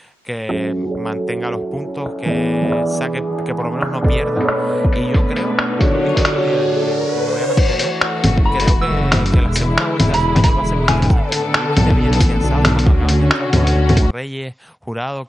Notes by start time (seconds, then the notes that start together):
0.49 F#3 C#4 A4, closed hi-hat
0.84 F#3 C#4, closed hi-hat
0.89 A4 C#5
0.95 finger snap, closed hi-hat
1.39 closed hi-hat
1.62 closed hi-hat
1.84 closed hi-hat
2.06 finger snap
2.26 E3 B3 D4 G#4, closed hi-hat
2.30 D5
2.62 E3 B3 G#4 D5, closed hi-hat
2.72 finger snap, closed hi-hat
3.16 closed hi-hat
3.38 closed hi-hat
3.60 closed hi-hat
3.82 finger snap
4.02 B2 A3 B3 A4 B4, kick, closed hi-hat, riser
4.06 D5
4.37 B2 B3, closed hi-hat
4.42 A4 C#5
4.48 finger snap, closed hi-hat
4.85 kick
4.93 closed hi-hat
5.14 kick, closed hi-hat
5.37 closed hi-hat
5.59 finger snap
5.79 D3 F#3 D4 F#4 C#5, kick, closed hi-hat
5.83 C#5
6.15 D3 D4 F#4 C#5, kick, closed hi-hat
6.25 finger snap, closed hi-hat
7.57 E3 A3 F#4, kick, crash
7.79 closed hi-hat
8.01 finger snap
8.24 F#1, closed hi-hat, low bongo
8.38 kick
8.45 F#1 B5
8.60 closed hi-hat
8.67 E1, kick, closed hi-hat
8.81 E6
8.90 F#1
9.12 finger snap, closed hi-hat, low bongo
9.26 closed hi-hat
9.33 E1 D3 G#3 E4, kick
9.56 closed hi-hat
9.78 finger snap
10.00 E1, closed hi-hat, low bongo
10.14 B5, closed hi-hat
10.22 E1
10.36 closed hi-hat, low bongo
10.44 B5, kick, closed hi-hat
10.88 G#5, finger snap, closed hi-hat, low bongo
11.02 closed hi-hat, low bongo
11.10 B3 A4, kick
11.32 closed hi-hat
11.54 finger snap
11.77 B1, closed hi-hat, low bongo
11.90 kick
11.99 B1
12.13 closed hi-hat
12.20 A1, kick, closed hi-hat
12.43 B1
12.65 finger snap, closed hi-hat, low bongo
12.79 closed hi-hat
12.86 D2 C#4 F#4, kick
13.09 closed hi-hat
13.31 finger snap
13.53 D2, closed hi-hat, low bongo
13.67 closed hi-hat
13.75 D2
13.89 closed hi-hat, low bongo
13.97 kick, closed hi-hat